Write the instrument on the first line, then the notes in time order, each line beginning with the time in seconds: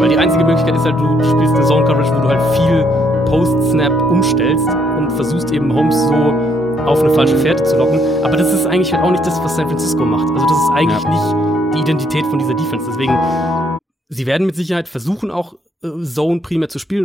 harp
Already playing: C#2 G#2 B3 C#4 D#4 F#4 B4 C#5 E5
0.01 F#3 D#5
0.17 E2 E5
0.35 B2
0.53 G#3
0.68 B3
0.84 D#4
1.03 G#4
1.19 B4 D#5
1.37 G#4
1.54 B4 C#5
1.75 G#4 D#5
1.93 B3 E5
2.11 G#3 D#5
2.29 B1 C#5
2.52 F#2
2.69 G#3
2.93 B3
3.13 D#4 B4
3.33 G#4
3.52 D#4
3.70 B3
3.89 D#4 B4 D#5
4.11 G#4
4.29 B3
4.49 G#3
4.67 B1 D#5 F#5
4.87 F#4
5.05 A#3
5.24 F#4
5.42 D#4
5.60 F#4
5.76 A#3 E5 G#5
5.95 B3
6.11 A#3 D#5 F#5
6.29 F#4
6.44 A#3
6.61 F#4
6.77 D#2 A#4 D#5
6.96 F#4
7.14 C#4
7.30 F#4
7.48 D#4 A#4 C#5
7.66 F#4
7.86 C#4
8.05 D#4
8.25 C#4 D#5 F#5
8.41 F#4
8.59 C#4
8.76 F#4
8.91 E2 E5 G#5
9.10 G#4
9.27 B3
9.45 G#4
9.63 D#4
9.80 G#4
9.98 B3 A#5 C#6
10.18 C#4
10.35 B3 G#5 B5
10.52 G#4
10.71 B3
10.86 G#4
11.04 G#2 D#5 G#5
11.22 F#4
11.38 B3
11.55 F#4
11.71 D#4 D#5 F#5
11.89 F#4
12.05 B3
12.22 C#4
12.39 B3
12.57 F#4
12.74 B3
12.90 F#4
13.07 E2 E5 G#5
13.26 F#4
13.42 B3
13.59 F#4
13.76 E4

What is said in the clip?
Weil die einzige Möglichkeit ist halt, du, du spielst eine Zone-Coverage, wo du halt viel Post-Snap umstellst und versuchst eben Holmes so auf eine falsche mhm. Fährte zu locken. Aber das ist eigentlich halt auch nicht das, was San Francisco macht. Also das ist eigentlich ja. nicht die Identität von dieser Defense. Deswegen, sie werden mit Sicherheit versuchen, auch äh, Zone primär zu spielen.